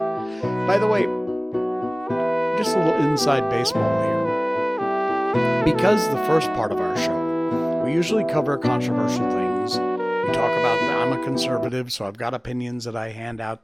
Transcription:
Already playing: nylon-string guitar E3 A3 E4 G4, trumpet G4
0.17 nylon-string guitar A3 E4 G4
0.42 nylon-string guitar B2 F#3 B3 D#4 F#4, trumpet B4
0.98 nylon-string guitar F#3 B3 D#4 F#4
1.27 nylon-string guitar B3 D#4 F#4
1.53 nylon-string guitar F#3 B3 D#4 F#4, trumpet F#4
1.82 nylon-string guitar B3 D#4 F#4
2.08 nylon-string guitar E3 B3 E4 G4, trumpet B4
2.63 nylon-string guitar E3 B3 E4 G4, trumpet A4
2.95 nylon-string guitar B3 E4 G4
3.19 nylon-string guitar E3 B3 E4 G4, trumpet G4
3.71 nylon-string guitar A2 E3 G3 C4 E4 A4, trumpet C5
4.25 nylon-string guitar G3 C4 E4 A4, trumpet B4
4.56 nylon-string guitar G3 C4 E4 A4
4.78 nylon-string guitar G3 C4 E4 A4, trumpet G4
5.09 nylon-string guitar G3 C4 E4 A4
5.34 nylon-string guitar B2 E3 A3 E4 F#4, trumpet B4
5.61 trumpet A4
5.66 trumpet B4
5.75 trumpet A4
5.88 nylon-string guitar F#3 A3 D#4 F#4
6.15 trumpet F#4
6.42 nylon-string guitar F#3 A3 D#4 F#4
6.71 nylon-string guitar A3 D#4 F#4, trumpet F#4
6.95 nylon-string guitar E3 B3 E4 G4, trumpet E4
7.51 nylon-string guitar E3 B3 E4 G4
7.80 nylon-string guitar B3 E4 G4
8.07 nylon-string guitar E3 B3 E4 G4
8.36 nylon-string guitar B3 E4 G4
8.63 nylon-string guitar B2 F#3 B3 D4 F#4, trumpet D4
8.91 trumpet D4
9.16 nylon-string guitar F#3 B3, trumpet F#4
9.20 nylon-string guitar D4 F#4
9.48 nylon-string guitar B3 D4 F#4
9.69 nylon-string guitar F#3 B3, trumpet F#4
9.74 nylon-string guitar D4 F#4
9.98 trumpet A#4
10.24 nylon-string guitar E3 B3, trumpet B4
10.28 nylon-string guitar E4 G4
10.80 nylon-string guitar E3 B3 E4 G4
11.08 nylon-string guitar B3 E4 G4
11.34 nylon-string guitar E3 B3 E4 G4
11.62 nylon-string guitar B3 E4 G4

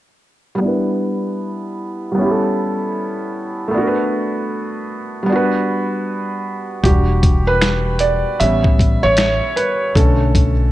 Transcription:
0.55 felt piano G3 B3
0.61 felt piano D4 E4
0.68 felt piano B4
2.12 felt piano G3 B3
2.18 felt piano C#4 E4
2.25 felt piano G4
2.31 felt piano A4
3.68 felt piano A3 B3
3.74 felt piano D4 F#4
3.81 felt piano A#4
3.87 felt piano B4
5.23 felt piano G3 B3
5.29 felt piano D4 F#4
5.36 felt piano B4
6.84 upright bass E1, felt piano G3 D4 F#4 G4, kick, closed hi-hat
7.23 kick, closed hi-hat
7.47 felt piano B4
7.61 finger snap, snare, closed hi-hat
7.99 felt piano D5, closed hi-hat
8.40 upright bass A1, felt piano G3 B3 C#4 E5, closed hi-hat
8.64 kick
8.79 kick, closed hi-hat
9.03 upright bass A1, felt piano C#5
9.17 finger snap, snare, closed hi-hat
9.56 felt piano B4, closed hi-hat
9.95 upright bass B1, felt piano D3 A3 C#4 A4, kick, closed hi-hat
10.35 kick, closed hi-hat

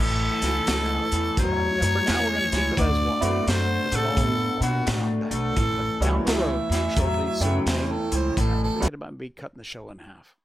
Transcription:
Already playing: upright bass A1, tenor saxophone A4
0.00 clean electric guitar A2 E3
0.41 upright bass C#2, clean electric guitar A2 E3, snare, closed hi-hat
0.67 upright bass C#2, clean electric guitar A2 E3, snare, closed hi-hat
1.12 upright bass E2, clean electric guitar A2 E3, closed hi-hat
1.37 upright bass E2, clean electric guitar A2 F#3, tenor saxophone C#5, kick, closed hi-hat
1.81 upright bass F#2, clean electric guitar A2 F#3, closed hi-hat
2.07 upright bass E2, clean electric guitar A2 E3, snare, closed hi-hat
2.51 upright bass C#2, clean electric guitar A2 E3, snare, closed hi-hat
2.77 upright bass D2, clean electric guitar D3 A3, tenor saxophone D5, kick, closed hi-hat
3.21 upright bass F#2, clean electric guitar D3 A3, upright piano A3 B3 C4 E4 F#4, tenor saxophone D5, closed hi-hat
3.47 upright bass F#2, clean electric guitar D3 A3, tenor saxophone C5, snare, closed hi-hat
3.92 upright bass A2, clean electric guitar D3 A3, tenor saxophone A4, closed hi-hat
4.17 upright bass A2, clean electric guitar D3 B3, kick, closed hi-hat
4.61 upright bass B2, clean electric guitar D3 B3, tenor saxophone F#4, closed hi-hat
4.86 upright bass A2, clean electric guitar D3 A3, snare, closed hi-hat
5.31 upright bass B1, clean electric guitar D3 A3, tenor saxophone A4, closed hi-hat
5.56 upright bass A1, clean electric guitar A2 E3, kick, closed hi-hat
6.00 upright bass C#2, clean electric guitar A2 E3, upright piano G3 B3 C#4 E4 F#4, closed hi-hat
6.26 upright bass C#2, clean electric guitar A2 E3, harmonica E5, snare, closed hi-hat
6.70 upright bass E2, clean electric guitar A2 E3, snare, closed hi-hat
6.96 upright bass E2, clean electric guitar A2 F#3, kick, closed hi-hat
7.40 upright bass F#2, clean electric guitar A2 F#3, upright piano A3 B3 C#4 E4 G5, closed hi-hat
7.66 upright bass E2, clean electric guitar A2 E3, snare, closed hi-hat
7.70 harmonica C5
7.92 harmonica A4
8.12 upright bass C#2, clean electric guitar A2 E3, harmonica C5, closed hi-hat
8.37 upright bass A1, clean electric guitar A2 E3, harmonica A4, kick, closed hi-hat
8.63 harmonica A4
8.80 upright bass C#2, clean electric guitar A2 E3, upright piano G3 B3 C#4 E4 F#4, snare, closed hi-hat

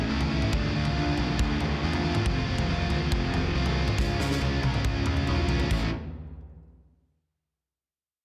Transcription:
Already playing: clean electric guitar A3 C#4, overdriven electric guitar E4
0.09 picked electric bass C#2, overdriven electric guitar E3 A3 C#4 E4
0.21 floor tom
0.31 overdriven electric guitar A3 C#4 E4
0.42 mid tom
0.53 picked electric bass D2, overdriven electric guitar D3 A3 D4 F4, kick, floor tom
0.75 picked electric bass D2, overdriven electric guitar A3 D4 F4
0.85 floor tom
0.96 picked electric bass D2, overdriven electric guitar D3 A3 D4 F4
1.17 picked electric bass B1, clean electric guitar A3 D4 F4, floor tom
1.38 picked electric bass D2, overdriven electric guitar D3 A3 D4 F4, kick
1.60 picked electric bass D2, overdriven electric guitar A3 D4 F4, floor tom
1.81 picked electric bass E2, overdriven electric guitar D3 A3 D4 F4
1.93 floor tom
2.03 overdriven electric guitar A3 D4 F4
2.15 mid tom
2.25 picked electric bass F1, clean electric guitar F2 C3, overdriven electric guitar F3 A3 C4 F4, kick, floor tom
2.47 picked electric bass F1, clean electric guitar F3, overdriven electric guitar A3 C4 F4
2.58 floor tom
2.68 picked electric bass F1, clean electric guitar F2 C3, overdriven electric guitar F3 A3 C4 F4
2.90 picked electric bass D2, clean electric guitar F3 A3 C4 F4, floor tom
3.11 picked electric bass F1, overdriven electric guitar F3 A3 C4 F4, kick
3.33 picked electric bass F1, clean electric guitar F3, overdriven electric guitar A3 C4 F4, floor tom
3.54 picked electric bass C2, overdriven electric guitar F3 A3 C4 F4
3.66 floor tom
3.76 overdriven electric guitar A3 C4 F4
3.88 mid tom
3.98 picked electric bass C#2, overdriven electric guitar C#3 G#3 C#4 F4, clean electric guitar F3, kick, snare
4.19 picked electric bass C#2, overdriven electric guitar G#3 C#4 F4, snare
4.31 snare
4.41 picked electric bass C#2, overdriven electric guitar C#3 G#3 C#4 F4, clean electric guitar F3, high tom
4.62 picked electric bass B1, clean electric guitar G#3 C#4 F4, high tom
4.74 mid tom
4.84 picked electric bass C#2, overdriven electric guitar C#3 G#3 C#4 F4, kick, mid tom
5.06 picked electric bass C#2, overdriven electric guitar G#3 C#4 F4, mid tom
5.17 mid tom
5.27 picked electric bass B1, overdriven electric guitar C#3 G#3 C#4 F4, clean electric guitar F3, mid tom
5.49 overdriven electric guitar G#3 C#4 F4, floor tom
5.60 floor tom
5.71 picked electric bass A1, clean electric guitar A2 E3, overdriven electric guitar A3 C#4 E4 A4, kick, crash

